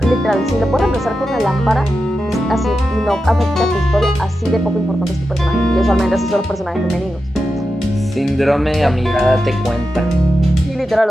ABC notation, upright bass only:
X:1
M:4/4
L:1/8
Q:"Swing" 1/4=131
K:Bbm
V:1 name="Upright bass" clef=bass
E,,2 G,,,2 B,,,2 D,,2 | =D,,2 C,,2 D,,2 =E,,2 | D,,2 F,,2 E,,2 D,,2 | C,,2 E,, z F,,2 C,,2 |
B,,,2 A,,, z F,,,2 G,,,2 | A,,,2 _C,,2 D,,2 E,,2 |]